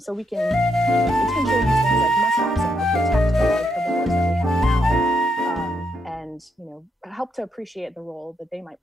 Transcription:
0.36 0.55 D#5 medium
0.51 1.03 A#1 medium
0.51 0.71 F5 medium
0.72 1.10 F5 medium
0.87 1.25 C4 medium
0.87 1.25 D4 medium
0.87 1.26 F4 medium
0.87 1.26 A4 medium
1.07 1.59 G1 medium
1.07 1.30 A5 medium
1.28 1.46 C6 medium
1.43 1.76 A#3 medium
1.43 1.77 D4 medium
1.43 1.77 F4 medium
1.43 1.77 A4 medium
1.43 1.63 A#5 medium
1.62 1.95 C2 medium
1.62 1.82 A5 loud
1.84 2.53 A#5 medium
1.90 2.00 A#3 medium
1.90 2.00 D4 medium
1.90 2.00 F4 medium
1.90 2.01 A4 medium
2.37 2.75 A#3 medium
2.37 2.75 D4 medium
2.37 2.75 D#4 medium
2.37 2.76 G4 medium
2.56 3.08 F2 medium
2.56 2.75 A5 medium
2.76 2.97 G5 medium
2.92 3.26 A3 medium
2.92 3.26 D4 medium
2.92 3.26 D#4 medium
2.92 3.27 G4 medium
2.92 3.15 F5 medium
3.12 3.45 A#1 medium
3.12 3.32 D#5 medium
3.32 3.65 D#5 medium
3.39 3.49 A3 medium
3.39 3.49 D4 medium
3.39 3.50 D#4 medium
3.39 3.50 G4 medium
3.63 3.72 E5 medium
3.71 4.07 F5 medium
3.87 4.26 A3 medium
3.87 4.27 C4 medium
3.87 4.27 D4 medium
3.87 4.27 F4 medium
4.06 4.58 F2 medium
4.06 4.42 F5 medium
4.42 4.76 A3 medium
4.42 4.76 C4 medium
4.42 4.76 D4 medium
4.42 4.77 G4 medium
4.42 4.65 A5 medium
4.62 4.95 A#1 medium
4.62 4.82 C6 loud
4.82 6.09 A#5 medium
4.89 5.23 A3 medium
4.89 5.23 C4 medium
4.89 5.23 D4 medium
4.89 5.24 F4 medium
5.37 5.76 A3 medium
5.37 5.77 C4 medium
5.37 5.77 D4 medium
5.37 5.77 F4 medium
5.56 6.09 F2 medium
5.93 6.26 A3 medium
5.93 6.27 C4 medium
5.93 6.27 D4 medium
5.93 6.27 F4 medium
6.13 6.46 A#1 medium
6.40 6.50 A3 medium
6.40 6.50 C4 medium
6.40 6.51 D4 medium
6.40 6.51 F4 loud

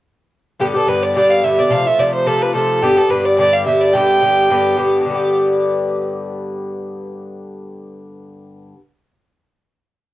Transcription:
0.60 0.75 G2 soft
0.60 0.75 D3 medium
0.60 0.74 B3 medium
0.60 0.67 G4 medium
0.60 0.73 G4 medium
0.74 0.87 D3 soft
0.74 0.87 B3 soft
0.74 0.87 G4 soft
0.74 0.90 A4 medium
0.87 1.14 G2 medium
0.87 1.15 D3 medium
0.87 1.15 B3 medium
0.87 1.16 G4 medium
0.87 1.05 B4 medium
1.03 1.15 D5 medium
1.15 1.42 G2 medium
1.15 1.43 D3 medium
1.15 1.44 B3 medium
1.15 1.44 G4 medium
1.15 1.32 D5 medium
1.30 1.45 F5 medium
1.43 1.58 G2 soft
1.43 1.59 D3 soft
1.43 1.58 B3 medium
1.43 1.57 G4 soft
1.43 1.60 E5 medium
1.58 1.70 D3 soft
1.58 1.71 B3 soft
1.58 1.71 G4 soft
1.58 1.73 D5 medium
1.70 1.86 C3 medium
1.70 1.86 F3 medium
1.70 1.86 A3 medium
1.70 1.85 F4 medium
1.70 1.88 F5 medium
1.86 1.98 F3 soft
1.86 1.99 A3 soft
1.86 1.99 F4 soft
1.86 2.01 E5 medium
1.98 2.25 C3 soft
1.98 2.25 F3 medium
1.98 2.26 A3 medium
1.98 2.26 F4 medium
1.98 2.14 D5 medium
2.14 2.29 C5 medium
2.26 2.52 C3 medium
2.26 2.53 F3 medium
2.26 2.54 A3 medium
2.26 2.54 F4 medium
2.26 2.43 A4 medium
2.42 2.54 B4 medium
2.54 2.82 C3 medium
2.54 2.82 F3 medium
2.54 2.83 A3 medium
2.54 2.83 F4 medium
2.54 2.85 A4 medium
2.82 2.97 G2 medium
2.82 2.98 D3 medium
2.82 2.96 B3 medium
2.82 2.99 G4 medium
2.82 2.95 G4 medium
2.96 3.10 D3 soft
2.96 3.10 B3 soft
2.96 3.10 G4 soft
2.96 3.12 A4 medium
3.09 3.37 G2 medium
3.09 3.38 D3 medium
3.09 3.39 B3 soft
3.09 3.40 G4 medium
3.09 3.27 B4 medium
3.25 3.38 D5 medium
3.38 3.64 G2 medium
3.38 3.66 D3 medium
3.38 3.66 B3 medium
3.38 3.67 G4 medium
3.38 3.55 D5 loud
3.53 3.66 F5 medium
3.66 3.93 G2 medium
3.66 3.95 D3 soft
3.66 3.95 B3 medium
3.66 3.95 G4 medium
3.66 3.83 E5 medium
3.81 3.95 D5 medium
3.94 4.20 G2 medium
3.94 4.22 D3 medium
3.94 4.22 B3 medium
3.94 4.23 G4 medium
3.94 4.77 G5 loud
4.21 4.49 G2 soft
4.21 4.50 D3 medium
4.21 4.50 B3 soft
4.21 4.51 G4 medium
4.50 4.75 G2 medium
4.50 4.77 D3 medium
4.50 4.78 B3 medium
4.50 4.78 G4 medium
4.76 4.99 G2 medium
4.76 5.05 D3 soft
4.76 5.10 B3 medium
4.76 5.14 G4 medium
5.01 8.73 G2 medium
5.06 8.76 D3 medium
5.10 8.78 B3 medium
5.14 8.80 G4 medium

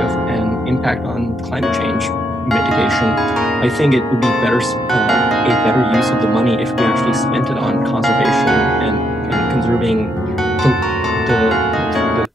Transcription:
0.00 1.59 F3 medium
0.00 1.60 A3 soft
0.00 1.59 C4 soft
0.00 0.71 F4 medium
0.00 0.71 F5 medium
1.62 2.32 A#3 medium
1.62 4.18 C#4 soft
1.62 2.46 C#5 loud
2.51 3.19 G#3 medium
2.51 2.72 F5 loud
2.71 2.93 D#5 medium
2.92 3.14 F5 loud
3.17 3.37 G#5 medium
3.36 4.05 A#3 medium
3.36 4.19 A#5 loud
4.22 4.91 C4 medium
4.22 6.73 F4 soft
4.22 4.84 A5 loud
4.90 5.09 F#5 loud
5.08 5.76 A#3 medium
5.08 5.29 F5 loud
5.31 5.51 D#5 loud
5.50 5.91 F5 loud
5.92 6.60 C4 medium
5.92 6.74 D#5 loud
6.78 7.44 C#4 medium
6.78 8.41 A#4 medium
6.78 7.98 C#5 loud
7.61 8.28 A#3 medium
8.04 8.24 F5 loud
8.25 8.45 G#5 loud
8.47 9.15 D#3 medium
8.47 9.28 A#4 soft
8.47 9.28 F#5 loud
9.30 10.01 F3 medium
9.30 11.89 A4 soft
9.30 10.36 F5 medium
10.17 10.87 F#3 medium
10.38 10.61 F#5 medium
10.59 10.82 A5 medium
10.82 11.05 A#5 medium
11.04 11.75 A3 medium
11.04 11.27 A5 medium
11.29 11.50 F#5 medium
11.51 11.72 F5 medium
11.73 11.94 D#5 medium
11.95 12.25 A#3 medium
11.95 12.25 F4 soft
11.95 12.25 C#5 loud

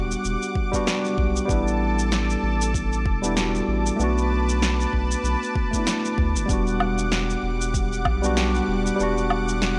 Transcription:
0.00 0.15 E1 medium
0.00 0.72 G3 medium
0.00 1.45 G3 medium
0.00 0.73 B3 medium
0.00 0.74 D4 medium
0.00 0.76 F#4 loud
0.00 0.89 G4 medium
0.00 1.45 F#5 medium
0.00 3.95 D6 medium
0.11 shaker medium
0.25 0.37 E1 medium
0.25 shaker medium
0.42 shaker soft
0.55 kick loud
0.72 0.83 G3 loud
0.72 0.84 B3 medium
0.72 0.84 D4 medium
0.72 0.85 F#4 loud
0.72 kick medium
0.72 shaker medium
0.85 1.44 G3 medium
0.85 1.46 B3 medium
0.85 1.47 D4 medium
0.85 1.47 G4 medium
0.85 snare loud
0.85 shaker medium
1.05 shaker soft
1.18 1.40 B1 medium
1.18 kick loud
1.36 shaker medium
1.45 3.17 G3 medium
1.45 3.19 B3 medium
1.45 3.97 A5 medium
1.45 kick loud
1.49 2.36 A1 medium
1.49 3.20 D4 medium
1.49 3.21 E4 loud
1.49 3.97 A4 medium
1.49 shaker medium
1.68 shaker soft
1.99 shaker medium
2.12 snare loud
2.12 shaker medium
2.30 shaker soft
2.43 3.07 A1 medium
2.61 shaker medium
2.74 kick medium
2.74 shaker medium
2.93 shaker soft
3.05 3.61 E1 medium
3.05 kick loud
3.22 3.33 G3 medium
3.22 3.34 B3 medium
3.22 3.34 D4 medium
3.22 shaker medium
3.26 3.35 E4 loud
3.35 3.95 G3 medium
3.35 3.96 B3 medium
3.35 3.97 D4 medium
3.35 3.97 F#4 medium
3.35 snare loud
3.35 shaker medium
3.55 shaker soft
3.68 3.91 A1 medium
3.86 shaker medium
3.96 4.86 B1 medium
3.96 5.68 A3 medium
3.96 5.69 B3 medium
3.96 6.47 B4 medium
3.96 6.47 A5 medium
3.96 9.78 D6 medium
3.96 shaker medium
4.01 5.70 D4 medium
4.01 5.72 F#4 medium
4.18 shaker soft
4.49 shaker medium
4.62 snare loud
4.62 shaker medium
4.80 shaker soft
4.93 5.16 B1 medium
4.93 kick medium
5.11 shaker medium
5.24 5.36 B1 medium
5.24 shaker medium
5.43 shaker soft
5.55 kick loud
5.71 6.45 A3 medium
5.71 6.46 B3 medium
5.71 kick medium
5.71 shaker medium
5.76 6.47 D4 medium
5.76 6.49 E4 medium
5.87 snare loud
5.87 shaker medium
6.05 shaker soft
6.18 6.37 D2 medium
6.18 kick loud
6.36 6.45 F#1 medium
6.36 shaker medium
6.46 7.36 E1 medium
6.46 8.18 G3 medium
6.46 8.19 B3 medium
6.46 kick loud
6.46 shaker medium
6.50 9.78 G3 medium
6.50 8.20 D4 medium
6.50 8.21 F#4 medium
6.50 9.78 F#5 medium
6.67 shaker soft
6.80 low woodblock medium
6.98 shaker medium
7.12 snare loud
7.12 shaker medium
7.30 shaker soft
7.43 8.07 E1 medium
7.61 shaker medium
7.74 kick loud
7.74 shaker medium
7.93 shaker soft
8.05 8.61 B1 medium
8.05 kick loud
8.05 low woodblock medium
8.22 8.33 G3 medium
8.22 8.34 B3 medium
8.22 8.34 D4 medium
8.22 8.35 F#4 loud
8.22 shaker medium
8.35 8.95 G3 medium
8.35 8.96 B3 medium
8.35 8.97 D4 medium
8.35 8.97 G4 medium
8.35 snare loud
8.35 shaker medium
8.55 shaker soft
8.68 8.91 E1 medium
8.87 shaker medium
8.96 9.78 G3 medium
8.96 9.78 B3 medium
8.96 shaker medium
9.00 9.78 E1 medium
9.00 9.78 D4 medium
9.00 9.78 F#4 loud
9.18 shaker soft
9.30 low woodblock medium
9.48 shaker medium
9.62 snare medium
9.62 shaker medium

